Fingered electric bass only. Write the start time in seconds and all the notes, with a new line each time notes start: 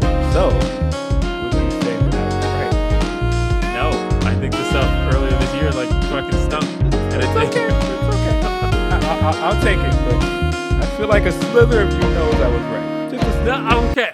0.02 C#2
0.51 C2
0.81 D#2
1.11 C#2
1.41 muted fingered electric bass stroke
1.52 C#2
2.01 C#3
2.12 F#1
2.90 G#1
3.21 A#1
3.81 G#1
4.11 F#1
4.22 F#2
4.41 F#1
4.71 C2
4.82 C#2
5.31 C2
5.61 D#2
5.91 C#2
6.21 muted fingered electric bass stroke
6.32 C#2
6.81 C#3
6.92 F#1
7.71 G#1
7.83 muted fingered electric bass stroke
8.01 A#1
8.61 G#1
8.91 F#1
9.21 F#2
9.51 C2
9.62 C#2
10.11 C2
10.41 D#2
10.71 C#2
11.01 muted fingered electric bass stroke
11.12 C#2
11.61 C#3
11.73 C#2
12.02 C#2
12.32 C#2
13.22 C#2
13.71 C#2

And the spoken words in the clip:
So, would you say that I was right? No, I think the stuff earlier this year like fucking stunk, and it's I think okay. it's okay. I, I, I'll take it, but I feel like a slither of you knows I was right. Just a No, okay.